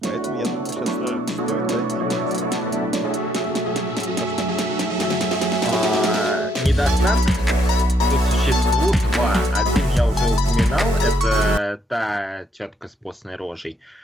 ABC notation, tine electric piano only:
X:1
M:4/4
L:1/8
Q:1/4=145
K:Bdor
V:1 name="Tine electric piano"
[A,DEc']4 [A,DEc']3 [A,DEc] | [A,DEc']4- [A,DEc'] [A,DEd] [A,DEc] z | [A,Feg]4 [A,Feg]4 | [A,Feg]2 [A,Feg]2 [A,FGe] [A,FGe] z2 |
z8 | z8 | z8 |]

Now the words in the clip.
Поэтому я думаю, сейчас Да. стоит дать Диме высказаться по поводу его недостатков. А, недостаток по существу два. Один я уже упоминал, это та тетка с постной рожей.